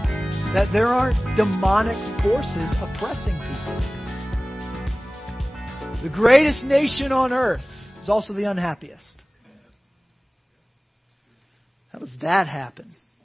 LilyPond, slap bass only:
\new Staff \with { instrumentName = "Slap bass" } { \clef bass \time 4/4 \key fis \minor \tempo 4 = 112 gis,,8. gis,,8. r16 gis,,8. gis,16 r8 dis,16 r8 | fis,,8. fis,,8. r16 fis,,8. fis,,8. b,,8. | b,,8. b,,8. r16 b,,8. b,,8. fis,,8. | fis,,8. fis,,8. r16 fis,,8. fis,,8. fis,,8. |
gis,,8. gis,,8. r16 cis,8. cis,8. cis,8. | }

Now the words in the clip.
that there aren't demonic forces oppressing people. The greatest nation on earth is also the unhappiest. How does that happen?